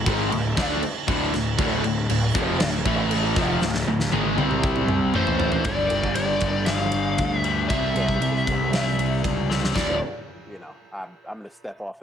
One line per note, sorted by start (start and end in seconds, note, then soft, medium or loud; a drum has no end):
0.06 0.30 G#1 loud
0.06 0.31 G#2 medium
0.06 0.31 D#3 medium
0.06 0.32 G#3 medium
0.06 kick loud
0.06 crash medium
0.31 0.56 D1 medium
0.31 0.52 D2 medium
0.31 0.52 A2 medium
0.31 crash medium
0.57 0.81 D2 medium
0.57 0.82 D3 medium
0.57 0.82 A3 loud
0.57 0.82 D4 loud
0.57 kick loud
0.57 snare loud
0.57 crash medium
0.83 muted distorted electric guitar stroke medium
0.83 muted picked electric bass stroke soft
0.83 muted overdriven electric guitar stroke medium
0.83 crash medium
1.07 1.32 D1 medium
1.07 1.32 D2 medium
1.07 1.32 A2 loud
1.07 1.33 D3 loud
1.07 kick loud
1.07 crash medium
1.33 1.58 D1 medium
1.33 1.54 D2 medium
1.33 1.54 A2 medium
1.33 snare soft
1.33 crash medium
1.58 1.82 D1 loud
1.58 1.83 D2 loud
1.58 1.83 A2 medium
1.58 1.84 D3 medium
1.58 kick loud
1.58 crash medium
1.84 2.08 D1 medium
1.84 2.05 D2 medium
1.84 2.05 A2 medium
1.84 crash medium
2.09 2.33 D1 medium
2.09 2.30 D2 medium
2.09 2.30 A2 medium
2.09 crash medium
2.34 2.59 F1 medium
2.34 2.60 F2 loud
2.34 2.60 C3 medium
2.34 2.60 F3 loud
2.34 kick loud
2.34 crash medium
2.60 2.84 D1 medium
2.60 2.81 D2 medium
2.60 2.81 A2 medium
2.60 snare loud
2.60 crash medium
2.85 3.33 A1 loud
2.85 3.36 A2 loud
2.85 3.36 E3 loud
2.85 3.36 A3 loud
2.85 kick loud
2.85 crash medium
3.11 crash medium
3.36 3.60 F1 loud
3.36 3.61 F2 loud
3.36 3.62 C3 medium
3.36 3.62 F3 medium
3.36 kick loud
3.36 snare soft
3.36 crash medium
3.62 3.86 D1 medium
3.62 3.82 D2 medium
3.62 3.83 A2 medium
3.62 snare medium
3.74 snare medium
3.87 4.11 D1 medium
3.87 4.08 D2 medium
3.87 4.08 A2 medium
4.00 snare medium
4.12 4.36 G#1 loud
4.12 4.37 G#2 medium
4.12 4.37 D#3 medium
4.12 4.38 G#3 medium
4.12 high tom medium
4.37 5.10 C2 medium
4.37 5.13 C3 medium
4.37 5.14 G3 medium
4.37 5.14 C4 loud
4.37 high tom medium
4.51 mid tom medium
4.63 kick loud
4.76 mid tom medium
4.88 mid tom medium
5.14 5.62 A1 medium
5.14 5.64 A2 medium
5.14 5.65 E3 medium
5.14 5.65 A3 medium
5.14 5.68 C5 medium
5.14 mid tom medium
5.27 floor tom medium
5.40 floor tom loud
5.52 floor tom loud
5.64 5.89 G1 medium
5.64 7.43 G2 medium
5.64 7.43 D3 medium
5.64 7.43 G3 medium
5.64 6.14 D5 medium
5.64 kick loud
5.64 ride medium
5.90 6.15 G1 medium
5.90 ride medium
6.04 kick medium
6.15 6.40 G1 medium
6.15 6.66 D5 medium
6.15 ride medium
6.41 6.65 G1 medium
6.41 kick medium
6.41 ride medium
6.66 6.91 G1 medium
6.66 7.37 F5 loud
6.66 snare medium
6.66 ride medium
6.92 7.16 G1 medium
6.92 ride medium
7.18 7.66 D2 medium
7.18 kick medium
7.18 ride medium
7.37 7.69 E5 loud
7.44 7.69 G2 medium
7.44 7.69 D3 medium
7.44 7.69 G3 medium
7.44 ride medium
7.69 7.94 C2 medium
7.69 9.48 C3 medium
7.69 9.49 G3 medium
7.69 9.48 C4 medium
7.69 9.20 E5 medium
7.69 kick loud
7.69 ride medium
7.95 8.19 C2 medium
7.95 ride soft
8.09 kick medium
8.21 8.45 C2 medium
8.21 ride medium
8.47 8.71 C2 medium
8.47 kick medium
8.47 ride medium
8.72 8.96 C2 medium
8.72 snare medium
8.72 ride medium
8.98 9.22 C2 medium
8.98 ride medium
9.24 9.72 C#2 medium
9.24 kick medium
9.24 ride medium
9.50 9.75 C3 medium
9.50 9.75 G3 medium
9.50 9.74 C4 medium
9.50 snare medium
9.64 snare medium
9.75 10.00 D1 medium
9.75 9.96 D2 medium
9.75 9.96 A2 medium
9.75 9.97 D3 medium
9.75 9.99 D5 medium
9.75 kick medium
9.75 snare medium
9.75 crash medium